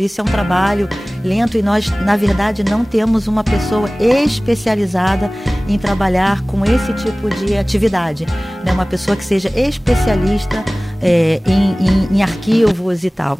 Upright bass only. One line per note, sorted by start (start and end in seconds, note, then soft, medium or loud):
0.27 0.91 C#2 medium
1.06 1.38 C2 medium
1.46 2.10 D#2 medium
2.26 2.90 C#2 medium
3.06 3.38 F1 medium
3.46 4.11 F#1 medium
4.26 4.58 G#1 medium
4.66 5.30 A1 medium
5.46 5.78 F1 medium
5.86 6.18 F#1 medium
6.26 6.58 C2 medium
6.67 7.31 C#2 medium
7.46 7.79 C2 medium
7.86 8.50 D#2 medium
8.67 9.31 C#2 medium
9.47 9.79 F1 medium
9.87 10.51 F#1 medium
10.66 10.98 G#1 medium
11.07 11.39 A1 medium
11.47 11.79 F#2 medium
11.86 12.19 F#1 medium
12.26 12.45 A1 medium
12.66 12.71 C2 medium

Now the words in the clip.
Isso é um trabalho lento e nós, na verdade, não temos uma pessoa especializada em trabalhar com esse tipo de atividade. Né? Uma pessoa que seja especialista é, em, em, em, arquivos e tal.